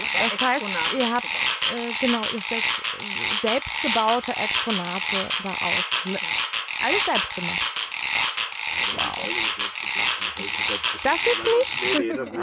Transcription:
0, 0, Header, 1, 2, 480
1, 0, Start_track
1, 0, Tempo, 307535
1, 829, Time_signature, 4, 2, 24, 8
1, 18701, End_track
2, 0, Start_track
2, 0, Title_t, "Drums"
2, 376, Note_on_c, 9, 73, 78
2, 532, Note_off_c, 9, 73, 0
2, 600, Note_on_c, 9, 73, 69
2, 757, Note_off_c, 9, 73, 0
2, 845, Note_on_c, 9, 74, 70
2, 1001, Note_off_c, 9, 74, 0
2, 1321, Note_on_c, 9, 73, 81
2, 1477, Note_off_c, 9, 73, 0
2, 1562, Note_on_c, 9, 73, 71
2, 1718, Note_off_c, 9, 73, 0
2, 1803, Note_on_c, 9, 74, 67
2, 1959, Note_off_c, 9, 74, 0
2, 2277, Note_on_c, 9, 73, 71
2, 2433, Note_off_c, 9, 73, 0
2, 2524, Note_on_c, 9, 73, 63
2, 2680, Note_off_c, 9, 73, 0
2, 2768, Note_on_c, 9, 74, 67
2, 2924, Note_off_c, 9, 74, 0
2, 3243, Note_on_c, 9, 73, 75
2, 3399, Note_off_c, 9, 73, 0
2, 3479, Note_on_c, 9, 73, 68
2, 3635, Note_off_c, 9, 73, 0
2, 3713, Note_on_c, 9, 74, 68
2, 3869, Note_off_c, 9, 74, 0
2, 4199, Note_on_c, 9, 73, 75
2, 4355, Note_off_c, 9, 73, 0
2, 4438, Note_on_c, 9, 73, 64
2, 4594, Note_off_c, 9, 73, 0
2, 4682, Note_on_c, 9, 74, 64
2, 4838, Note_off_c, 9, 74, 0
2, 5166, Note_on_c, 9, 73, 80
2, 5322, Note_off_c, 9, 73, 0
2, 5415, Note_on_c, 9, 73, 77
2, 5571, Note_off_c, 9, 73, 0
2, 5655, Note_on_c, 9, 74, 63
2, 5811, Note_off_c, 9, 74, 0
2, 6128, Note_on_c, 9, 73, 73
2, 6284, Note_off_c, 9, 73, 0
2, 6370, Note_on_c, 9, 73, 59
2, 6526, Note_off_c, 9, 73, 0
2, 6619, Note_on_c, 9, 74, 72
2, 6775, Note_off_c, 9, 74, 0
2, 7093, Note_on_c, 9, 73, 74
2, 7249, Note_off_c, 9, 73, 0
2, 7335, Note_on_c, 9, 73, 75
2, 7491, Note_off_c, 9, 73, 0
2, 7568, Note_on_c, 9, 74, 68
2, 7724, Note_off_c, 9, 74, 0
2, 8035, Note_on_c, 9, 73, 69
2, 8192, Note_off_c, 9, 73, 0
2, 8277, Note_on_c, 9, 73, 62
2, 8433, Note_off_c, 9, 73, 0
2, 8524, Note_on_c, 9, 74, 71
2, 8680, Note_off_c, 9, 74, 0
2, 8998, Note_on_c, 9, 73, 78
2, 9154, Note_off_c, 9, 73, 0
2, 9232, Note_on_c, 9, 73, 77
2, 9388, Note_off_c, 9, 73, 0
2, 9472, Note_on_c, 9, 74, 67
2, 9628, Note_off_c, 9, 74, 0
2, 9962, Note_on_c, 9, 73, 71
2, 10118, Note_off_c, 9, 73, 0
2, 10195, Note_on_c, 9, 73, 68
2, 10351, Note_off_c, 9, 73, 0
2, 10431, Note_on_c, 9, 74, 71
2, 10588, Note_off_c, 9, 74, 0
2, 10926, Note_on_c, 9, 73, 75
2, 11082, Note_off_c, 9, 73, 0
2, 11157, Note_on_c, 9, 73, 79
2, 11313, Note_off_c, 9, 73, 0
2, 11401, Note_on_c, 9, 74, 76
2, 11557, Note_off_c, 9, 74, 0
2, 11875, Note_on_c, 9, 73, 78
2, 12031, Note_off_c, 9, 73, 0
2, 12114, Note_on_c, 9, 73, 65
2, 12270, Note_off_c, 9, 73, 0
2, 12356, Note_on_c, 9, 74, 71
2, 12512, Note_off_c, 9, 74, 0
2, 12840, Note_on_c, 9, 73, 77
2, 12996, Note_off_c, 9, 73, 0
2, 13068, Note_on_c, 9, 73, 75
2, 13224, Note_off_c, 9, 73, 0
2, 13302, Note_on_c, 9, 74, 66
2, 13458, Note_off_c, 9, 74, 0
2, 13792, Note_on_c, 9, 73, 78
2, 13948, Note_off_c, 9, 73, 0
2, 14026, Note_on_c, 9, 73, 65
2, 14182, Note_off_c, 9, 73, 0
2, 14259, Note_on_c, 9, 74, 76
2, 14416, Note_off_c, 9, 74, 0
2, 14738, Note_on_c, 9, 73, 81
2, 14894, Note_off_c, 9, 73, 0
2, 14974, Note_on_c, 9, 73, 71
2, 15130, Note_off_c, 9, 73, 0
2, 15222, Note_on_c, 9, 74, 67
2, 15379, Note_off_c, 9, 74, 0
2, 15708, Note_on_c, 9, 73, 73
2, 15865, Note_off_c, 9, 73, 0
2, 15943, Note_on_c, 9, 73, 68
2, 16099, Note_off_c, 9, 73, 0
2, 16185, Note_on_c, 9, 74, 70
2, 16341, Note_off_c, 9, 74, 0
2, 16675, Note_on_c, 9, 73, 69
2, 16831, Note_off_c, 9, 73, 0
2, 16913, Note_on_c, 9, 73, 75
2, 17070, Note_off_c, 9, 73, 0
2, 17154, Note_on_c, 9, 74, 67
2, 17310, Note_off_c, 9, 74, 0
2, 17642, Note_on_c, 9, 73, 71
2, 17798, Note_off_c, 9, 73, 0
2, 17873, Note_on_c, 9, 73, 60
2, 18029, Note_off_c, 9, 73, 0
2, 18116, Note_on_c, 9, 74, 73
2, 18273, Note_off_c, 9, 74, 0
2, 18605, Note_on_c, 9, 73, 72
2, 18701, Note_off_c, 9, 73, 0
2, 18701, End_track
0, 0, End_of_file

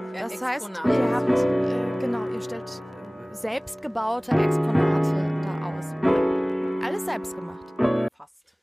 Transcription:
0, 0, Header, 1, 2, 480
1, 0, Start_track
1, 0, Tempo, 869565
1, 479, Time_signature, 4, 2, 24, 8
1, 4463, End_track
2, 0, Start_track
2, 0, Title_t, "Upright piano"
2, 0, Program_c, 0, 0
2, 0, Control_c, 0, 64, 127
2, 0, Note_on_c, 0, 54, 92
2, 0, Note_on_c, 0, 64, 85
2, 0, Note_on_c, 0, 68, 78
2, 0, Note_on_c, 0, 69, 81
2, 0, Note_on_c, 0, 71, 86
2, 0, Note_on_c, 0, 75, 62
2, 281, Note_off_c, 0, 54, 0
2, 285, Note_off_c, 0, 64, 0
2, 290, Note_off_c, 0, 68, 0
2, 293, Note_off_c, 0, 69, 0
2, 298, Note_off_c, 0, 71, 0
2, 463, Note_on_c, 0, 47, 75
2, 471, Note_on_c, 0, 54, 78
2, 477, Note_on_c, 0, 61, 74
2, 483, Note_on_c, 0, 62, 77
2, 487, Control_c, 0, 64, 0
2, 488, Note_on_c, 0, 64, 77
2, 491, Note_off_c, 0, 75, 0
2, 495, Note_on_c, 0, 69, 87
2, 575, Control_c, 0, 64, 127
2, 649, Note_off_c, 0, 47, 0
2, 652, Note_off_c, 0, 54, 0
2, 655, Note_off_c, 0, 61, 0
2, 659, Note_off_c, 0, 62, 0
2, 661, Note_off_c, 0, 64, 0
2, 664, Note_off_c, 0, 69, 0
2, 700, Note_on_c, 0, 47, 88
2, 705, Note_on_c, 0, 54, 79
2, 713, Note_on_c, 0, 61, 89
2, 718, Note_on_c, 0, 62, 80
2, 725, Note_on_c, 0, 64, 84
2, 730, Note_on_c, 0, 71, 97
2, 1380, Note_off_c, 0, 47, 0
2, 1382, Note_off_c, 0, 54, 0
2, 1386, Note_off_c, 0, 61, 0
2, 1389, Note_off_c, 0, 62, 0
2, 1392, Note_off_c, 0, 64, 0
2, 1395, Note_off_c, 0, 71, 0
2, 2381, Note_on_c, 0, 51, 84
2, 2389, Note_on_c, 0, 61, 69
2, 2397, Note_on_c, 0, 65, 77
2, 2406, Note_on_c, 0, 66, 74
2, 2407, Control_c, 0, 64, 0
2, 2414, Note_on_c, 0, 68, 89
2, 2502, Control_c, 0, 64, 127
2, 2567, Note_off_c, 0, 51, 0
2, 2572, Note_off_c, 0, 61, 0
2, 2575, Note_off_c, 0, 65, 0
2, 2580, Note_off_c, 0, 66, 0
2, 2584, Note_off_c, 0, 68, 0
2, 2620, Note_on_c, 0, 51, 95
2, 2626, Note_on_c, 0, 61, 80
2, 2634, Note_on_c, 0, 65, 83
2, 2644, Note_on_c, 0, 66, 78
2, 2651, Note_on_c, 0, 68, 91
2, 3300, Note_off_c, 0, 51, 0
2, 3303, Note_off_c, 0, 61, 0
2, 3307, Note_off_c, 0, 65, 0
2, 3312, Note_off_c, 0, 66, 0
2, 3315, Note_off_c, 0, 68, 0
2, 3327, Note_on_c, 0, 54, 92
2, 3333, Note_on_c, 0, 61, 86
2, 3340, Note_on_c, 0, 64, 84
2, 3347, Note_on_c, 0, 68, 81
2, 3354, Note_on_c, 0, 69, 83
2, 3358, Note_on_c, 0, 71, 98
2, 3367, Control_c, 0, 64, 0
2, 3461, Control_c, 0, 64, 127
2, 4119, Note_off_c, 0, 54, 0
2, 4122, Note_off_c, 0, 61, 0
2, 4126, Note_off_c, 0, 64, 0
2, 4129, Note_off_c, 0, 68, 0
2, 4132, Note_off_c, 0, 69, 0
2, 4134, Note_off_c, 0, 71, 0
2, 4299, Note_on_c, 0, 47, 86
2, 4309, Note_on_c, 0, 57, 74
2, 4316, Note_on_c, 0, 62, 74
2, 4323, Note_on_c, 0, 64, 78
2, 4326, Control_c, 0, 64, 0
2, 4329, Note_on_c, 0, 73, 87
2, 4415, Control_c, 0, 64, 127
2, 4463, Note_off_c, 0, 47, 0
2, 4463, Note_off_c, 0, 57, 0
2, 4463, Note_off_c, 0, 62, 0
2, 4463, Note_off_c, 0, 64, 0
2, 4463, Note_off_c, 0, 73, 0
2, 4463, End_track
0, 0, End_of_file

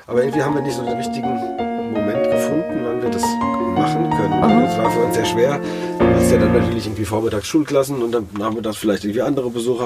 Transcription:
0, 0, Header, 1, 2, 480
1, 0, Start_track
1, 0, Key_signature, -5, "minor"
1, 0, Tempo, 726392
1, 92, Time_signature, 2, 2, 24, 8
1, 2971, Tempo, 777202
1, 5506, End_track
2, 0, Start_track
2, 0, Title_t, "Grand piano"
2, 0, Program_c, 0, 0
2, 87, Note_on_c, 0, 58, 49
2, 203, Note_off_c, 0, 58, 0
2, 213, Note_on_c, 0, 58, 35
2, 218, Note_on_c, 0, 80, 63
2, 219, Control_c, 0, 64, 127
2, 326, Note_on_c, 0, 82, 56
2, 330, Note_on_c, 0, 61, 38
2, 337, Note_off_c, 0, 80, 0
2, 407, Note_off_c, 0, 58, 0
2, 456, Note_on_c, 0, 65, 36
2, 526, Note_off_c, 0, 61, 0
2, 572, Note_off_c, 0, 82, 0
2, 574, Note_on_c, 0, 77, 70
2, 578, Note_on_c, 0, 58, 42
2, 581, Control_c, 0, 64, 0
2, 649, Note_off_c, 0, 65, 0
2, 684, Note_off_c, 0, 58, 0
2, 693, Note_on_c, 0, 58, 38
2, 814, Note_on_c, 0, 78, 70
2, 817, Note_off_c, 0, 77, 0
2, 818, Note_on_c, 0, 61, 40
2, 888, Note_off_c, 0, 58, 0
2, 939, Note_on_c, 0, 65, 38
2, 1011, Note_off_c, 0, 61, 0
2, 1047, Note_on_c, 0, 77, 80
2, 1055, Note_on_c, 0, 58, 59
2, 1057, Note_off_c, 0, 78, 0
2, 1059, Note_off_c, 0, 65, 0
2, 1168, Note_off_c, 0, 58, 0
2, 1178, Note_on_c, 0, 58, 45
2, 1182, Control_c, 0, 64, 127
2, 1292, Note_on_c, 0, 75, 74
2, 1293, Note_off_c, 0, 77, 0
2, 1297, Note_on_c, 0, 63, 46
2, 1371, Note_off_c, 0, 58, 0
2, 1414, Note_on_c, 0, 66, 48
2, 1415, Note_off_c, 0, 75, 0
2, 1419, Note_on_c, 0, 73, 77
2, 1489, Note_off_c, 0, 63, 0
2, 1532, Note_on_c, 0, 75, 88
2, 1538, Note_off_c, 0, 73, 0
2, 1538, Note_on_c, 0, 58, 55
2, 1541, Control_c, 0, 64, 0
2, 1607, Note_off_c, 0, 66, 0
2, 1654, Note_off_c, 0, 58, 0
2, 1664, Note_on_c, 0, 58, 50
2, 1780, Note_on_c, 0, 63, 54
2, 1849, Note_off_c, 0, 58, 0
2, 1897, Note_on_c, 0, 66, 50
2, 1966, Note_off_c, 0, 63, 0
2, 2008, Note_off_c, 0, 75, 0
2, 2013, Note_off_c, 0, 66, 0
2, 2020, Note_on_c, 0, 58, 72
2, 2126, Note_off_c, 0, 58, 0
2, 2135, Note_on_c, 0, 82, 101
2, 2136, Note_on_c, 0, 58, 54
2, 2148, Control_c, 0, 64, 127
2, 2250, Note_off_c, 0, 82, 0
2, 2254, Note_on_c, 0, 84, 104
2, 2264, Note_on_c, 0, 61, 53
2, 2322, Note_off_c, 0, 58, 0
2, 2378, Note_on_c, 0, 65, 57
2, 2446, Note_off_c, 0, 61, 0
2, 2487, Note_on_c, 0, 78, 95
2, 2489, Note_off_c, 0, 84, 0
2, 2492, Note_off_c, 0, 65, 0
2, 2492, Control_c, 0, 64, 0
2, 2492, Note_on_c, 0, 51, 76
2, 2615, Note_on_c, 0, 58, 51
2, 2620, Control_c, 0, 64, 127
2, 2719, Note_on_c, 0, 82, 101
2, 2727, Note_off_c, 0, 78, 0
2, 2728, Note_on_c, 0, 63, 55
2, 2803, Note_off_c, 0, 58, 0
2, 2843, Note_off_c, 0, 82, 0
2, 2850, Note_on_c, 0, 66, 53
2, 2852, Note_on_c, 0, 78, 85
2, 2921, Note_off_c, 0, 63, 0
2, 2958, Note_off_c, 0, 51, 0
2, 2966, Note_on_c, 0, 77, 104
2, 2970, Note_off_c, 0, 66, 0
2, 2971, Note_on_c, 0, 53, 75
2, 2972, Note_off_c, 0, 78, 0
2, 2976, Control_c, 0, 64, 0
2, 3080, Control_c, 0, 64, 127
2, 3082, Note_on_c, 0, 57, 50
2, 3187, Note_on_c, 0, 82, 103
2, 3194, Note_on_c, 0, 63, 58
2, 3199, Note_off_c, 0, 77, 0
2, 3270, Note_off_c, 0, 57, 0
2, 3314, Note_on_c, 0, 65, 52
2, 3386, Note_off_c, 0, 63, 0
2, 3419, Note_off_c, 0, 53, 0
2, 3426, Note_on_c, 0, 81, 74
2, 3428, Note_on_c, 0, 53, 59
2, 3431, Note_off_c, 0, 82, 0
2, 3443, Control_c, 0, 64, 0
2, 3508, Note_off_c, 0, 65, 0
2, 3552, Note_on_c, 0, 57, 50
2, 3676, Note_on_c, 0, 63, 47
2, 3753, Note_off_c, 0, 57, 0
2, 3792, Note_on_c, 0, 65, 42
2, 3875, Note_off_c, 0, 63, 0
2, 3894, Note_off_c, 0, 53, 0
2, 3898, Note_on_c, 0, 34, 95
2, 3900, Note_off_c, 0, 65, 0
2, 3902, Note_on_c, 0, 41, 74
2, 3903, Note_on_c, 0, 53, 84
2, 3904, Note_on_c, 0, 58, 81
2, 3906, Note_on_c, 0, 82, 69
2, 3908, Note_on_c, 0, 61, 81
2, 3909, Note_on_c, 0, 65, 79
2, 3921, Note_off_c, 0, 81, 0
2, 4058, Control_c, 0, 64, 127
2, 4181, Note_off_c, 0, 34, 0
2, 4183, Note_off_c, 0, 41, 0
2, 4184, Note_off_c, 0, 53, 0
2, 4184, Note_off_c, 0, 58, 0
2, 4185, Note_off_c, 0, 82, 0
2, 4186, Note_off_c, 0, 61, 0
2, 4187, Note_off_c, 0, 65, 0
2, 4276, Control_c, 0, 64, 0
2, 5506, End_track
0, 0, End_of_file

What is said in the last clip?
Aber irgendwie haben wir nicht so den richtigen Moment gefunden, wann wir das machen können. Weil es war für uns sehr schwer. Du willst ja dann natürlich irgendwie vormittags Schulklassen und dann nachmittags vielleicht irgendwie andere Besucher